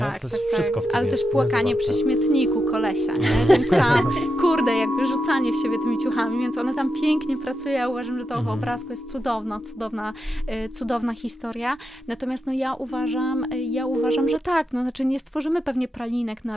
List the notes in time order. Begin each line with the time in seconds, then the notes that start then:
0.31 A#4
0.85 G#4
1.89 D#4
2.40 F#4
3.96 C#4 C#6
4.48 B5
5.00 D#4
12.89 D#4
13.95 A#4